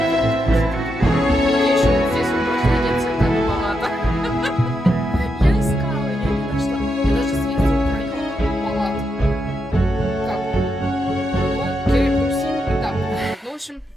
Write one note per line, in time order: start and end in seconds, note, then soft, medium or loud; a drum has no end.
0.00 0.86 E3 medium
0.00 0.86 C4 medium
0.00 1.02 C4 medium
0.00 0.22 E4 loud
0.00 0.50 E4 loud
0.00 0.98 E4 medium
0.00 1.00 E4 medium
0.00 0.48 C5 loud
0.00 0.47 E5 loud
0.00 0.49 E5 loud
0.00 1.01 E5 medium
0.00 1.02 A5 medium
0.21 0.29 A1 medium
0.21 0.31 A3 medium
0.21 0.49 C4 loud
0.48 0.56 A1 loud
0.48 0.74 E3 loud
0.48 0.75 E4 loud
0.48 taiko loud
0.75 0.84 A1 medium
0.75 0.85 C4 medium
0.75 1.03 F#4 loud
1.01 1.11 E1 loud
1.01 5.11 E3 loud
1.01 1.29 E3 loud
1.01 5.41 B3 loud
1.01 5.11 B3 loud
1.01 5.37 E4 loud
1.01 5.18 E4 loud
1.01 1.30 G#4 loud
1.01 2.06 A4 loud
1.01 2.06 C#5 loud
1.01 2.07 C#5 loud
1.01 5.38 E5 loud
1.01 5.39 G#5 loud
1.01 taiko loud
1.05 2.08 C#4 loud
1.29 1.38 E1 medium
1.29 1.37 B3 medium
1.29 1.57 A4 loud
1.29 taiko low medium
1.58 1.84 G#4 loud
1.83 1.92 E1 loud
1.83 2.09 E3 loud
1.83 3.21 F#4 loud
1.83 taiko medium
2.10 2.19 E1 medium
2.10 2.19 B3 medium
2.10 3.21 B3 loud
2.10 3.19 G#4 loud
2.10 3.21 B4 loud
2.38 2.46 E1 medium
2.38 2.47 G#3 medium
2.65 2.73 E1 loud
2.65 2.92 E3 medium
2.65 taiko medium
2.91 2.99 E1 medium
2.91 3.03 B3 medium
3.20 3.28 E1 loud
3.20 3.47 E3 medium
3.20 3.75 A3 medium
3.20 5.11 E4 medium
3.20 3.76 F#4 loud
3.20 3.75 A4 loud
3.20 3.77 A4 loud
3.20 taiko loud
3.47 3.55 E1 medium
3.47 3.59 B3 medium
3.47 taiko low medium
3.76 5.12 G#3 medium
3.76 5.14 E4 medium
3.76 5.14 G#4 medium
3.76 5.15 G#4 medium
4.03 4.11 E1 medium
4.03 4.30 E3 medium
4.03 taiko medium
4.32 4.40 E1 medium
4.32 4.40 B3 medium
4.58 4.67 E1 medium
4.58 4.68 G#3 medium
4.58 taiko mid medium
4.86 4.95 E1 medium
4.86 5.13 E3 medium
4.86 taiko high medium
5.14 5.22 E1 medium
5.14 5.22 B3 medium
5.14 taiko low loud
5.41 5.49 C#2 medium
5.41 5.51 C#2 medium
5.41 6.19 C#3 medium
5.41 9.70 C#3 medium
5.41 6.47 G#3 loud
5.41 9.69 C#4 medium
5.41 9.70 C#4 medium
5.41 9.69 E4 medium
5.41 5.67 E4 medium
5.41 6.46 G#4 medium
5.41 6.47 G#4 medium
5.41 5.67 G#4 medium
5.41 9.69 C#5 medium
5.41 9.70 E5 medium
5.41 9.69 G#5 medium
5.41 taiko loud
5.69 5.77 C#2 medium
5.69 5.79 C#2 medium
5.69 5.78 C#5 soft
5.69 5.78 E5 medium
5.69 taiko low medium
6.23 6.31 C#2 medium
6.23 6.32 C#2 medium
6.23 6.50 E4 medium
6.23 6.50 G#4 medium
6.23 taiko medium
6.50 6.58 C#2 medium
6.50 6.60 C#2 medium
6.50 7.58 C#4 loud
6.50 7.57 C#5 medium
6.50 7.57 C#5 loud
6.50 6.60 C#5 medium
6.50 6.59 E5 medium
6.79 6.87 C#2 medium
6.79 6.88 C#2 medium
6.79 6.87 G#4 medium
6.79 6.87 C#5 medium
7.04 7.14 C#2 medium
7.04 7.31 E4 medium
7.04 7.31 G#4 medium
7.04 taiko medium
7.32 7.40 C#2 medium
7.32 7.42 C#2 medium
7.32 7.41 C#5 medium
7.32 7.41 E5 medium
7.58 7.68 C#2 medium
7.58 8.12 C#4 loud
7.58 7.85 E4 medium
7.58 7.85 G#4 medium
7.58 8.11 C#5 medium
7.58 taiko loud
7.85 7.94 C#2 medium
7.85 7.95 C#2 medium
7.85 7.95 C#5 soft
7.85 7.96 E5 soft
7.85 taiko low medium
8.12 8.30 D#4 loud
8.12 8.30 D#5 medium
8.29 8.39 C#4 medium
8.29 8.39 C#5 medium
8.38 8.48 C#2 medium
8.38 8.49 C#2 medium
8.38 9.45 G#3 medium
8.38 8.65 E4 medium
8.38 9.44 G#4 medium
8.38 9.47 G#4 medium
8.38 8.65 G#4 medium
8.38 taiko medium
8.67 8.75 C#2 medium
8.67 8.76 C#2 medium
8.67 8.75 C#5 medium
8.67 8.76 E5 medium
8.93 9.02 C#2 medium
8.93 9.01 G#4 medium
8.93 9.02 C#5 medium
9.19 9.28 C#2 medium
9.19 9.29 C#2 medium
9.19 9.45 E4 medium
9.19 9.45 G#4 medium
9.19 taiko medium
9.47 9.55 C#2 medium
9.47 9.55 C#5 medium
9.47 9.55 E5 medium
9.73 9.82 F#1 medium
9.73 9.82 F#2 medium
9.73 13.35 C#3 medium
9.73 10.76 A3 loud
9.73 13.35 C#4 medium
9.73 9.98 F#4 medium
9.73 13.35 F#4 medium
9.73 9.98 A4 medium
9.73 10.76 A4 medium
9.73 13.35 C#5 medium
9.73 13.35 F#5 medium
9.73 taiko loud
10.00 10.08 F#1 medium
10.00 10.09 F#2 medium
10.00 10.09 C#5 medium
10.00 10.09 F#5 medium
10.00 taiko low medium
10.54 10.63 F#1 medium
10.54 10.63 F#2 medium
10.54 10.79 F#4 medium
10.54 10.79 A4 medium
10.54 taiko medium
10.80 10.89 F#1 medium
10.80 10.89 F#2 medium
10.80 11.86 C#4 loud
10.80 11.85 C#5 medium
10.80 11.86 C#5 medium
10.80 10.90 C#5 medium
10.80 10.91 F#5 medium
11.08 11.16 F#1 medium
11.08 11.16 F#2 medium
11.08 11.16 A4 medium
11.08 11.16 C#5 medium
11.34 11.42 F#1 medium
11.34 11.42 F#2 medium
11.34 11.59 F#4 medium
11.34 11.59 A4 medium
11.34 taiko medium
11.61 11.70 F#1 medium
11.61 11.70 F#2 medium
11.61 11.69 C#5 medium
11.61 11.70 F#5 medium
11.86 11.97 F#1 medium
11.86 11.96 F#2 medium
11.86 12.39 C#4 loud
11.86 12.12 F#4 medium
11.86 12.13 A4 medium
11.86 12.39 C#5 medium
11.86 12.40 C#5 medium
11.86 taiko loud
12.13 12.23 F#1 medium
12.13 12.22 F#2 medium
12.13 12.23 C#5 medium
12.13 12.22 F#5 medium
12.13 taiko low soft
12.40 12.59 D#4 loud
12.40 12.58 D#5 medium
12.57 12.68 C#4 medium
12.57 12.66 C#5 medium
12.57 12.67 C#5 medium
12.67 12.76 F#1 medium
12.67 12.75 F#2 medium
12.67 13.35 A3 loud
12.67 12.93 F#4 medium
12.67 12.92 A4 medium
12.67 13.35 A4 medium
12.67 taiko medium
12.94 13.02 F#1 medium
12.94 13.02 F#2 medium
12.94 13.03 C#5 medium
12.94 13.03 F#5 medium
13.21 13.30 F#1 medium
13.21 13.29 F#2 medium
13.21 13.30 A4 medium
13.21 13.30 C#5 medium